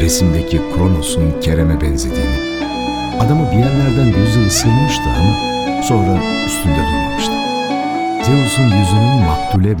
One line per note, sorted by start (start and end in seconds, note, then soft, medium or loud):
0.00 1.84 B4 medium
0.07 0.17 B3 medium
0.20 0.30 D4 medium
0.32 0.52 E4 medium
0.58 0.68 D4 medium
0.70 0.80 C#4 medium
0.83 1.03 D4 medium
1.08 1.18 B3 medium
1.21 1.31 C#4 medium
1.34 1.53 B3 medium
1.59 1.69 C#4 medium
1.72 1.82 D4 medium
1.85 2.04 E4 medium
2.10 6.15 B1 medium
2.10 2.20 B3 medium
2.10 2.64 D5 medium
2.23 2.33 D4 medium
2.35 2.55 E4 medium
2.60 2.71 D4 medium
2.60 3.13 G#5 medium
2.73 2.83 B3 medium
2.87 3.06 D4 medium
3.12 3.22 B3 medium
3.12 3.64 F#5 medium
3.25 3.35 D4 medium
3.37 3.57 B3 medium
3.62 3.73 C#4 medium
3.62 4.13 E5 medium
3.75 3.85 D4 medium
3.88 4.08 E4 medium
4.13 4.23 B3 medium
4.13 4.66 D5 loud
4.26 4.36 D4 medium
4.38 4.58 E4 medium
4.63 4.74 D4 medium
4.63 5.17 A5 loud
4.76 4.87 B3 medium
4.88 5.09 D4 medium
5.14 5.25 B3 medium
5.14 5.68 G#5 loud
5.27 5.37 D4 medium
5.40 5.60 B3 medium
5.65 5.76 C#4 medium
5.65 6.17 F#5 medium
5.78 5.88 D4 medium
5.91 6.11 E4 medium
6.17 9.56 A1 medium
6.17 6.27 A3 medium
6.17 6.65 E5 loud
6.30 6.40 C#4 medium
6.42 6.62 D4 medium
6.67 6.77 C#4 medium
6.67 7.20 A5 loud
6.80 6.90 A3 medium
6.92 7.12 C#4 medium
7.18 7.28 A3 medium
7.18 7.72 G#5 loud
7.30 7.41 C#4 medium
7.43 7.63 B3 medium
7.69 7.79 C#4 medium
7.69 8.22 F#5 loud
7.82 7.92 D4 medium
7.94 8.14 E4 medium
8.19 8.30 A3 loud
8.19 8.73 E5 loud
8.32 8.43 C#4 medium
8.45 8.65 D4 medium
8.70 8.81 C#4 medium
8.70 9.21 G#5 medium
8.84 8.94 A3 medium
8.96 9.16 C#4 medium
9.21 9.32 A3 medium
9.21 9.56 F#5 loud
9.35 9.45 C#4 medium
9.47 9.56 B3 medium